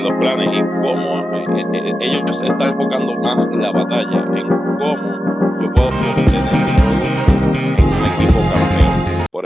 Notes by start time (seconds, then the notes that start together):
Already playing: F3 G#3 C4 D#4 F4 G#4 D#5
0.09 F3 G#3 C4 D#4 G#4
0.46 F3 G#3 C4 D#4 G4 G#5
0.53 G#4
0.72 D#5 F5 G#5
0.96 C5 D#5 F5
1.23 G4 C5 D#5
1.46 F3 G#3 A#3 C#4 G#4 C#5
2.12 F3 G#3 A#3 C#4 G#4
2.48 F3 G#3 A#3 C#4 G#4
3.24 F3 G#3 A#3 C#4 G#4
3.37 F3 G#3 A#3 C#4 D#4
3.74 F3 G3 A#3 C#4 F4 G4 A#4
4.13 F3 G3 A#3 C#4 G4
4.50 F3 G3 A#3 C#4 G4
5.26 F3 G3 A#3 C#4 D#4
5.41 F3 G3 A#3 C#4 G4
5.76 C2 D#3 G3 A#3 C4 D#4 G4 C5 D#5 G5, muted clean electric guitar stroke, kick, closed hi-hat, muted conga, shaker
5.91 G3 C4 D#4 C5, closed hi-hat, muted conga, shaker
6.00 C3 G3 C4 D#4 A#4, open hi-hat, high conga, shaker
6.16 C3 D#3 G3 A#3 C4 D#4, muted clean electric guitar stroke, closed hi-hat, shaker
6.27 C2, kick, snare, muted conga, high conga, shaker
6.41 muted clean electric guitar stroke, closed hi-hat, shaker
6.52 C3 D#3 G3 A#3 C4 D#4 A#4, open hi-hat, high conga, low conga
6.67 C3, muted clean electric guitar stroke, snare, closed hi-hat, shaker
6.77 C2 G3 C4 D#4 A#4, kick, closed hi-hat, muted conga, low conga, shaker
6.92 muted clean electric guitar stroke, closed hi-hat, muted conga, shaker
7.03 C3, muted clean electric guitar stroke, open hi-hat, shaker
7.17 G3 C4 D#4 A#4, closed hi-hat, high conga, shaker
7.28 C2 D#3 G3 A#3 C4 G4, kick, snare, muted conga, high conga, shaker
7.41 D#3 G3 A#3 C4 A#4, muted clean electric guitar stroke, closed hi-hat, high conga, shaker
7.53 C3, open hi-hat, shaker
7.66 muted clean electric guitar stroke, closed hi-hat, shaker
7.78 F1 D#3 F3 G#3 C4 F4 G#4 F5, muted clean electric guitar stroke, kick, closed hi-hat, shaker
7.92 F3 C4 D#4 G#4, closed hi-hat, muted conga, shaker
8.03 F2 F3 C4 D#4 G#4, open hi-hat, high conga, shaker
8.17 F2 D#3 F3 G#3 C4 F4, muted clean electric guitar stroke, closed hi-hat, shaker
8.29 F1, kick, snare, muted conga, high conga, shaker
8.43 muted clean electric guitar stroke, closed hi-hat, muted conga, shaker
8.54 F2 D#3 F3 G#3 C4 D#4 E4 G#4, open hi-hat, high conga, low conga
8.62 F4
8.68 F2, muted clean electric guitar stroke, snare, closed hi-hat, shaker
8.80 F1 F3 C4 D#4 G#4, kick, closed hi-hat, muted conga, low conga, shaker
8.95 muted clean electric guitar stroke, closed hi-hat, shaker
9.05 F2, muted clean electric guitar stroke, open hi-hat, shaker
9.19 F3 C4 D#4 A#4, closed hi-hat, high conga, shaker